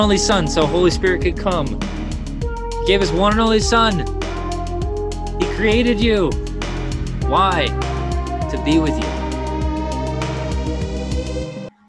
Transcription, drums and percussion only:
0.02 kick, closed hi-hat
0.17 closed hi-hat
0.32 closed hi-hat
0.47 closed hi-hat
0.62 snare, closed hi-hat
0.77 closed hi-hat
0.92 kick, closed hi-hat
1.07 closed hi-hat
1.22 kick, closed hi-hat
1.37 closed hi-hat
1.52 closed hi-hat
1.67 closed hi-hat
1.82 snare, closed hi-hat
1.97 closed hi-hat
2.12 kick, closed hi-hat
2.27 closed hi-hat
2.42 kick, closed hi-hat
2.57 closed hi-hat
2.72 closed hi-hat
2.87 closed hi-hat
3.02 snare, closed hi-hat
3.17 closed hi-hat
3.32 kick, closed hi-hat
3.47 closed hi-hat
3.62 kick, closed hi-hat
3.77 closed hi-hat
3.92 closed hi-hat
4.07 closed hi-hat
4.22 snare, closed hi-hat
4.37 closed hi-hat
4.52 closed hi-hat
4.67 closed hi-hat
4.82 kick, closed hi-hat
4.97 closed hi-hat
5.12 closed hi-hat
5.27 closed hi-hat
5.42 snare, closed hi-hat
5.57 closed hi-hat
5.72 kick, closed hi-hat
5.87 closed hi-hat
6.02 kick, closed hi-hat
6.17 closed hi-hat
6.32 kick, closed hi-hat
6.47 closed hi-hat
6.62 snare, closed hi-hat
6.77 closed hi-hat
6.92 kick, closed hi-hat
7.07 closed hi-hat
7.22 kick, closed hi-hat
7.37 closed hi-hat
7.52 closed hi-hat
7.67 closed hi-hat
7.82 snare, closed hi-hat
7.97 closed hi-hat
8.12 kick, closed hi-hat
8.27 closed hi-hat
8.42 kick, closed hi-hat
8.57 closed hi-hat
8.72 closed hi-hat
8.87 closed hi-hat
9.02 snare, closed hi-hat
9.17 closed hi-hat
9.32 closed hi-hat
9.47 closed hi-hat
9.62 kick, closed hi-hat
9.77 closed hi-hat
9.92 closed hi-hat
10.07 closed hi-hat
10.22 snare, closed hi-hat
10.37 closed hi-hat
10.52 kick, closed hi-hat
10.67 kick, closed hi-hat
10.82 kick, closed hi-hat
10.97 closed hi-hat
11.12 kick, closed hi-hat
11.27 closed hi-hat

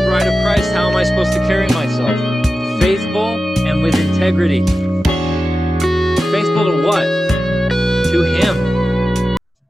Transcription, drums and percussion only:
0.20 closed hi-hat
0.57 kick, closed hi-hat
1.32 closed hi-hat
1.69 snare, closed hi-hat
2.44 kick, closed hi-hat
2.81 kick, closed hi-hat
3.56 closed hi-hat
3.92 snare, closed hi-hat
4.67 kick, snare, closed hi-hat
5.05 kick, crash
5.80 closed hi-hat
6.16 snare, closed hi-hat
6.92 closed hi-hat
7.29 kick, closed hi-hat
8.04 closed hi-hat
8.42 snare, closed hi-hat
9.16 closed hi-hat

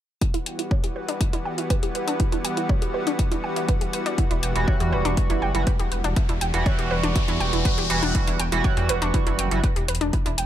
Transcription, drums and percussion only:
0.21 kick, closed hi-hat
0.34 closed hi-hat
0.46 closed hi-hat
0.59 closed hi-hat
0.71 kick
0.84 closed hi-hat
1.09 closed hi-hat
1.21 kick, closed hi-hat
1.33 closed hi-hat
1.58 closed hi-hat
1.70 kick, closed hi-hat
1.83 closed hi-hat
1.95 closed hi-hat
2.08 closed hi-hat
2.20 kick, closed hi-hat
2.32 closed hi-hat
2.45 closed hi-hat
2.57 closed hi-hat
2.69 kick
2.82 closed hi-hat
3.07 closed hi-hat
3.19 kick, closed hi-hat
3.32 closed hi-hat
3.56 closed hi-hat
3.69 kick, closed hi-hat
3.81 closed hi-hat
3.93 closed hi-hat
4.06 closed hi-hat
4.18 kick, closed hi-hat
4.31 closed hi-hat
4.43 closed hi-hat
4.56 closed hi-hat
4.68 kick
4.80 closed hi-hat
5.05 closed hi-hat
5.17 kick, closed hi-hat
5.30 closed hi-hat
5.55 closed hi-hat
5.67 kick, closed hi-hat
5.80 closed hi-hat
5.92 closed hi-hat
6.04 closed hi-hat
6.16 kick, closed hi-hat
6.29 closed hi-hat
6.41 closed hi-hat
6.54 closed hi-hat
6.66 kick, closed hi-hat
6.79 closed hi-hat
7.03 closed hi-hat
7.16 kick, closed hi-hat
7.28 closed hi-hat
7.40 closed hi-hat
7.53 closed hi-hat
7.65 kick, closed hi-hat
7.78 closed hi-hat
7.90 closed hi-hat
8.03 closed hi-hat
8.15 kick, closed hi-hat
8.27 closed hi-hat
8.40 closed hi-hat
8.52 closed hi-hat
8.64 kick, closed hi-hat
8.77 closed hi-hat
8.89 closed hi-hat
9.02 closed hi-hat
9.14 kick, closed hi-hat
9.27 closed hi-hat
9.39 closed hi-hat
9.51 closed hi-hat
9.64 kick, closed hi-hat
9.76 closed hi-hat
9.88 closed hi-hat
9.95 closed hi-hat
10.01 closed hi-hat
10.13 kick, closed hi-hat
10.26 closed hi-hat
10.38 closed hi-hat

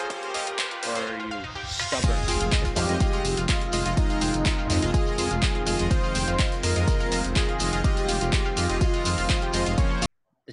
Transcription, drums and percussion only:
0.10 kick, closed hi-hat
0.23 closed hi-hat
0.34 open hi-hat
0.47 closed hi-hat
0.58 kick, clap, closed hi-hat
0.71 closed hi-hat
0.83 open hi-hat
0.95 closed hi-hat
1.80 snare
1.92 snare
2.04 kick, closed hi-hat, tambourine, crash, shekere
2.16 shekere
2.28 snare, open hi-hat, tambourine, shekere
2.41 closed hi-hat, shekere
2.52 kick, snare, clap, closed hi-hat, tambourine, shekere
2.65 closed hi-hat, shekere
2.76 open hi-hat, shekere
2.89 closed hi-hat, shekere
3.00 kick, closed hi-hat, tambourine, shekere
3.13 closed hi-hat, shekere
3.25 open hi-hat, tambourine, shekere
3.37 closed hi-hat, shekere
3.49 kick, snare, clap, closed hi-hat, tambourine, shekere
3.61 closed hi-hat
3.72 open hi-hat, tambourine, shekere
3.85 closed hi-hat, shekere
3.97 kick, closed hi-hat, tambourine, shekere
4.10 closed hi-hat, shekere
4.21 open hi-hat, tambourine, shekere
4.33 closed hi-hat, shekere
4.46 kick, snare, clap, closed hi-hat, tambourine, shekere
4.59 shekere
4.70 open hi-hat, tambourine, shekere
4.82 snare, closed hi-hat, shekere
4.94 kick, closed hi-hat, tambourine, shekere
5.07 shekere
5.18 open hi-hat, tambourine, shekere
5.31 closed hi-hat, shekere
5.42 kick, snare, clap, closed hi-hat, tambourine, shekere
5.55 closed hi-hat
5.67 open hi-hat, tambourine, shekere
5.79 closed hi-hat, shekere
5.91 kick, closed hi-hat, tambourine, shekere
6.04 shekere
6.15 snare, open hi-hat, tambourine, shekere
6.27 closed hi-hat, shekere
6.39 kick, snare, clap, closed hi-hat, tambourine, shekere
6.52 closed hi-hat, shekere
6.63 open hi-hat, shekere
6.75 closed hi-hat, shekere
6.88 kick, closed hi-hat, tambourine, shekere
7.00 closed hi-hat, shekere
7.12 open hi-hat, tambourine, shekere
7.25 closed hi-hat, shekere
7.36 kick, snare, clap, closed hi-hat, tambourine, shekere
7.49 closed hi-hat
7.60 open hi-hat, tambourine, shekere
7.73 closed hi-hat, shekere
7.84 kick, closed hi-hat, tambourine, shekere
7.97 closed hi-hat, shekere
8.09 open hi-hat, tambourine, shekere
8.21 closed hi-hat, shekere
8.33 kick, snare, clap, closed hi-hat, tambourine, shekere
8.45 shekere
8.57 open hi-hat, tambourine, shekere
8.69 snare, closed hi-hat, shekere
8.81 kick, closed hi-hat, tambourine, shekere
8.94 closed hi-hat, shekere
9.05 open hi-hat, tambourine, shekere
9.18 open hi-hat, shekere
9.29 kick, snare, clap, closed hi-hat, tambourine, shekere
9.42 closed hi-hat
9.53 open hi-hat, tambourine, shekere
9.66 closed hi-hat, shekere
9.78 kick, closed hi-hat, tambourine, shekere
9.90 shekere
10.02 snare, open hi-hat, tambourine, shekere

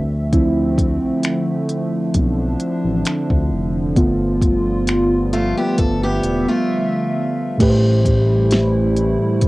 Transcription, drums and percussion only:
0.33 kick, closed hi-hat
0.78 kick, closed hi-hat
1.23 finger snap, closed hi-hat
1.69 closed hi-hat
2.14 kick, closed hi-hat
2.60 closed hi-hat
3.05 finger snap, closed hi-hat
3.30 kick
3.96 kick, closed hi-hat
4.42 kick, closed hi-hat
4.87 finger snap, closed hi-hat
5.33 closed hi-hat
5.78 kick, closed hi-hat
6.23 closed hi-hat
7.60 kick, closed hi-hat, crash
8.05 kick, closed hi-hat
8.51 snare, closed hi-hat
8.97 closed hi-hat
9.41 kick, closed hi-hat

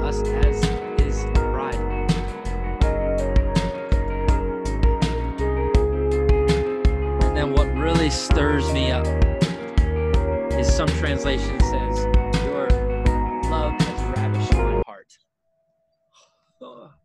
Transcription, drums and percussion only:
0.24 closed hi-hat
0.43 kick
0.61 snare, closed hi-hat
0.99 kick, closed hi-hat
1.35 kick, closed hi-hat
1.72 closed hi-hat
2.08 snare, closed hi-hat
2.28 closed hi-hat
2.45 closed hi-hat
2.81 kick, closed hi-hat
3.18 closed hi-hat
3.36 kick
3.55 snare, closed hi-hat
3.92 kick, closed hi-hat
4.28 kick, closed hi-hat
4.65 closed hi-hat
4.83 kick
5.01 snare, closed hi-hat
5.38 closed hi-hat
5.74 kick, closed hi-hat
6.11 closed hi-hat
6.29 kick
6.48 snare, closed hi-hat
6.85 kick, closed hi-hat
7.21 kick, closed hi-hat
7.57 kick, closed hi-hat
7.94 snare, closed hi-hat
8.13 closed hi-hat
8.31 kick, closed hi-hat
8.68 closed hi-hat
9.04 closed hi-hat
9.22 kick
9.40 snare, closed hi-hat
9.78 kick, closed hi-hat
10.14 kick, closed hi-hat
10.50 closed hi-hat
10.69 kick
10.87 snare, closed hi-hat
11.06 closed hi-hat
11.23 open hi-hat
11.60 kick, closed hi-hat
11.96 closed hi-hat
12.14 kick
12.32 snare, closed hi-hat
12.70 kick, closed hi-hat
13.06 kick, closed hi-hat
13.43 closed hi-hat
13.79 snare, closed hi-hat
13.98 closed hi-hat
14.15 closed hi-hat
14.34 closed hi-hat
14.52 kick, closed hi-hat

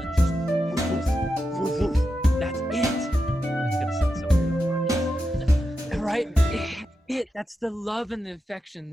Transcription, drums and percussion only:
0.17 kick, closed hi-hat, shaker
0.47 closed hi-hat
0.77 snare, closed hi-hat
1.06 kick, closed hi-hat, shaker
1.36 closed hi-hat
1.65 closed hi-hat, shaker
1.95 kick, closed hi-hat
2.24 kick, closed hi-hat, shaker
2.54 closed hi-hat
2.83 snare, closed hi-hat
3.12 kick, closed hi-hat, shaker
3.42 closed hi-hat
3.71 closed hi-hat, shaker
4.01 kick, closed hi-hat
4.30 kick, closed hi-hat, shaker
4.60 closed hi-hat, shaker
4.89 snare, closed hi-hat
5.19 closed hi-hat, shaker
5.48 kick, snare, closed hi-hat
5.77 snare, closed hi-hat, shaker
6.07 closed hi-hat
6.36 kick, crash, shaker

